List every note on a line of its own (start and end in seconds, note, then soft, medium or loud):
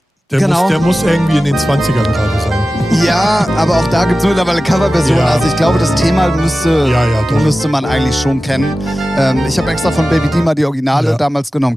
0.56 0.78 G4 soft
0.56 0.79 A#4 medium
0.76 1.48 G1 medium
0.76 1.49 G1 medium
0.76 1.48 G2 medium
0.76 1.47 F3 soft
0.76 1.48 A#3 soft
0.76 1.49 D4 medium
0.80 1.03 C4 medium
0.80 1.50 G4 medium
0.80 1.03 G4 medium
0.80 1.06 C5 medium
1.04 1.28 D4 medium
1.04 1.27 A#4 medium
1.04 1.27 D5 medium
1.28 1.41 F4 medium
1.28 1.39 D5 medium
1.28 1.40 F5 medium
1.51 1.72 D2 medium
1.51 1.73 D2 medium
1.51 1.72 D3 medium
1.51 1.72 F3 medium
1.51 1.72 A#3 medium
1.51 1.72 D4 medium
1.51 1.73 G4 medium
1.51 1.76 G4 medium
1.51 1.75 D#5 medium
1.51 1.76 G5 medium
1.75 1.97 A1 medium
1.75 1.97 A2 medium
1.75 1.97 D#3 medium
1.75 1.97 A3 medium
1.75 1.97 C4 medium
1.75 2.10 D#4 medium
1.75 1.97 A4 medium
1.75 2.11 C5 medium
1.75 2.15 D#5 medium
1.98 2.70 D#1 medium
1.98 2.70 D#2 medium
1.98 2.69 D#3 medium
1.98 2.70 A3 medium
1.98 2.70 C4 medium
1.98 2.71 A4 medium
2.14 2.48 F4 medium
2.14 2.48 D5 medium
2.14 2.48 F5 medium
2.50 2.95 G4 medium
2.50 2.95 C5 medium
2.50 3.00 G5 medium
2.71 3.43 A1 medium
2.71 3.43 A2 medium
2.71 3.42 F3 medium
2.71 3.43 A3 soft
2.71 3.43 C4 medium
2.71 3.44 G4 medium
2.98 3.43 F4 medium
2.98 3.44 D5 medium
2.98 3.45 F5 medium
3.46 3.67 A1 medium
3.46 3.67 A2 medium
3.46 3.67 F3 medium
3.46 3.67 A3 medium
3.46 3.67 C4 medium
3.46 3.70 D#4 medium
3.46 3.67 G4 medium
3.46 3.69 C5 medium
3.46 3.72 D#5 medium
3.71 3.91 A#1 medium
3.71 3.92 A#1 medium
3.71 3.91 A#2 medium
3.71 3.91 F3 medium
3.71 3.91 A#3 medium
3.71 3.91 D4 medium
3.71 3.94 D4 medium
3.71 3.91 G4 medium
3.71 3.94 A#4 medium
3.71 3.94 D5 medium
3.93 4.43 A#1 medium
3.93 4.64 A#1 medium
3.93 4.64 A#2 medium
3.93 4.63 F3 medium
3.93 4.64 A#3 medium
3.93 4.40 A#3 medium
3.93 4.64 D4 medium
3.93 4.40 G4 medium
3.93 4.40 A#4 medium
3.98 4.65 G4 medium
4.44 4.67 C2 medium
4.44 4.66 A#3 medium
4.44 4.67 G4 medium
4.44 4.67 A#4 medium
4.51 4.56 B1 soft
4.57 4.62 C2 soft
4.63 4.68 C#2 medium
4.67 5.36 D2 medium
4.67 5.37 D2 medium
4.67 5.37 D3 medium
4.67 5.36 G3 medium
4.67 5.37 A3 medium
4.67 4.90 C4 medium
4.67 5.37 D4 medium
4.67 4.90 A4 medium
4.67 5.38 A4 medium
4.67 4.92 C5 medium
4.92 5.15 D4 medium
4.92 5.15 A#4 medium
4.92 5.14 D5 medium
5.15 5.38 F4 medium
5.15 5.39 D5 medium
5.15 5.38 F5 medium
5.39 5.60 A1 medium
5.39 5.60 A2 medium
5.39 5.60 G3 medium
5.39 5.61 A3 medium
5.39 5.61 D4 medium
5.39 5.62 G4 medium
5.39 5.61 A4 medium
5.39 5.63 D#5 medium
5.39 5.63 G5 medium
5.64 5.85 C#2 medium
5.64 5.84 C#3 medium
5.64 5.85 E3 medium
5.64 5.85 A3 medium
5.64 5.85 C#4 medium
5.64 5.99 D#4 medium
5.64 5.85 A4 medium
5.64 5.99 A4 medium
5.64 6.02 D#5 medium
5.86 6.58 C#2 medium
5.86 6.59 C#2 medium
5.86 6.58 C#3 medium
5.86 6.57 E3 medium
5.86 6.58 A3 medium
5.86 6.59 C#4 medium
5.91 6.59 A4 medium
6.00 6.35 E4 medium
6.00 6.35 C#5 medium
6.00 6.35 E5 medium
6.37 6.83 F#4 medium
6.37 6.83 D5 medium
6.37 6.83 F#5 medium
6.60 7.31 D2 medium
6.60 7.32 D2 medium
6.60 7.31 F#3 medium
6.60 7.31 A3 medium
6.60 7.32 F#4 medium
6.60 7.32 A4 medium
6.85 7.31 D#4 medium
6.85 7.33 C5 medium
6.85 7.37 D#5 medium
7.33 7.55 A1 medium
7.33 7.56 A1 medium
7.33 7.55 A2 medium
7.33 7.55 F#3 medium
7.33 7.55 A3 medium
7.33 7.55 D4 medium
7.33 7.46 D4 medium
7.33 7.55 A4 medium
7.33 7.47 A#4 medium
7.33 7.46 D5 medium
7.59 7.71 C4 medium
7.59 7.71 A4 medium
7.59 7.70 C5 medium
7.81 8.55 D2 medium
7.81 8.33 D2 medium
7.81 8.55 D3 medium
7.81 8.54 F#3 medium
7.81 8.54 A3 medium
7.81 8.55 D4 medium
7.85 8.31 A3 soft
7.85 8.32 F#4 soft
7.85 8.56 A4 medium
7.85 8.32 A4 medium
8.34 8.59 F1 medium
8.41 8.47 E2 soft
8.46 8.53 F2 soft
8.52 8.59 F#2 soft
8.52 9.28 G3 medium
8.58 9.29 G1 medium
8.58 9.30 G1 medium
8.58 9.29 G2 medium
8.58 9.29 A#3 soft
8.58 9.30 D4 soft
8.58 9.30 A4 medium
8.58 8.72 D5 medium
8.62 8.73 G4 medium
8.62 8.73 G5 medium
8.86 8.91 A4 medium
8.86 8.91 F5 medium
8.86 8.93 A5 medium
8.98 9.33 A4 medium
8.98 9.32 F5 medium
8.98 9.33 A5 medium
9.32 9.54 D2 medium
9.32 9.54 D3 medium
9.32 9.54 G3 medium
9.32 9.54 A#3 medium
9.32 9.54 D4 medium
9.32 9.54 A4 medium
9.32 9.46 A#4 medium
9.32 9.46 G5 medium
9.37 9.47 A#5 medium
9.56 9.78 A1 medium
9.56 9.79 A1 medium
9.56 9.78 A2 medium
9.56 9.78 D#3 medium
9.56 9.78 A3 soft
9.56 9.78 C4 medium
9.56 9.78 A4 medium
9.56 9.64 A4 medium
9.56 9.65 D#5 medium
9.56 9.65 A5 medium
9.65 9.72 G4 medium
9.65 9.72 G5 medium
9.73 9.95 A4 medium
9.73 9.94 F5 medium
9.73 9.94 A5 medium
9.80 10.46 D#1 medium
9.80 10.46 D#2 medium
9.80 10.46 D#3 medium
9.80 10.46 A3 medium
9.80 10.46 C4 medium
9.80 10.46 A4 medium
9.95 10.30 F4 medium
9.95 10.29 D5 medium
9.95 10.33 F5 medium
10.31 10.44 D#4 medium
10.31 10.42 C5 soft
10.31 10.43 D#5 medium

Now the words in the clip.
der, Genau. muss, der muss irgendwie in den 20ern gerade sein. Ja, aber auch da gibt es mittlerweile Coverversionen. Ja, also ich glaube, ja, das ja. Thema müsste, Ja, ja, doch. müsste man eigentlich schon kennen. Ähm, ich habe extra von Baby D mal die Originale damals genommen.